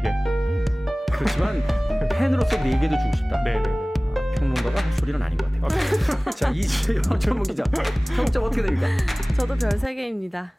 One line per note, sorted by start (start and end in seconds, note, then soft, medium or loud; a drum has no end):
0.05 0.48 G1 loud
0.05 0.23 G5 medium
0.25 0.83 A#4 medium
0.46 0.58 G2 loud
0.56 0.66 G1 loud
0.67 0.86 G1 loud
0.67 kick loud
0.87 1.65 D5 medium
1.08 1.37 G1 loud
1.08 kick medium
1.28 clap loud
1.39 1.68 G1 loud
1.39 kick medium
1.69 2.12 D1 loud
1.69 1.87 D5 loud
1.69 kick loud
1.90 2.08 D#5 medium
2.11 2.40 F#2 loud
2.11 2.40 D5 medium
2.11 cross-stick loud
2.41 2.71 D1 loud
2.41 2.50 D#5 medium
2.41 kick loud
2.52 2.70 F#5 medium
2.52 clap loud
2.62 cross-stick medium
2.72 3.12 A1 loud
2.72 2.90 G5 medium
2.72 kick medium
2.93 3.31 F#5 medium
3.13 3.33 D2 loud
3.13 kick loud
3.34 3.73 F1 loud
3.34 3.52 F5 medium
3.55 4.12 A4 medium
3.65 cross-stick medium
3.96 4.28 F1 loud
3.96 kick loud
4.16 4.94 C5 medium
4.26 4.36 A1 medium
4.37 4.96 A1 loud
4.37 kick medium
4.57 clap loud
4.67 cross-stick medium
4.78 clap medium
4.98 5.51 G1 loud
4.98 kick loud
4.98 closed hi-hat medium
5.39 cross-stick loud
5.50 5.69 A1 loud
5.70 6.00 G2 loud
5.70 kick loud
5.70 closed hi-hat medium
5.80 clap loud
5.80 closed hi-hat soft
5.87 cross-stick medium
5.87 closed hi-hat medium
5.94 closed hi-hat medium
6.01 6.21 G1 loud
6.01 kick medium
6.11 closed hi-hat medium
6.32 closed hi-hat medium
6.42 6.62 G1 loud
6.42 kick loud
6.42 closed hi-hat medium
6.63 7.05 G1 loud
6.63 closed hi-hat medium
6.83 closed hi-hat medium
7.04 7.15 G2 loud
7.04 closed hi-hat medium
7.14 7.24 G1 loud
7.24 7.44 G1 loud
7.24 kick loud
7.45 closed hi-hat medium
7.65 7.95 G1 loud
7.65 kick medium
7.76 closed hi-hat medium
7.86 clap loud
7.96 8.26 G1 medium
7.96 kick medium
8.06 closed hi-hat medium
8.27 8.70 D1 loud
8.27 kick loud
8.27 closed hi-hat medium
8.68 8.97 F#2 loud
8.68 cross-stick medium
8.99 9.28 D1 loud
8.99 kick loud
8.99 closed hi-hat medium
9.09 clap loud
9.09 closed hi-hat soft
9.16 cross-stick medium
9.16 closed hi-hat medium
9.23 closed hi-hat medium
9.30 9.69 A1 loud
9.30 kick medium
9.40 closed hi-hat medium
9.61 closed hi-hat medium
9.71 9.85 D2 loud
9.71 kick loud
9.71 closed hi-hat medium